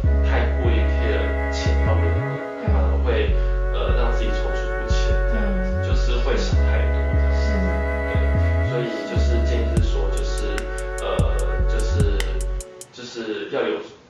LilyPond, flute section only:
\new Staff \with { instrumentName = "Flute section" } { \time 4/4 \key fis \dorian \tempo 4 = 148 <cis' gis' b' dis'' e''>1~ | <cis' gis' b' dis'' e''>1 | <fis' a' cis''>1~ | <fis' a' cis''>1 |
<cis' gis' b' dis'' e''>1~ | <cis' gis' b' dis'' e''>1 | <fis' a' cis''>1~ | <fis' a' cis''>1 | }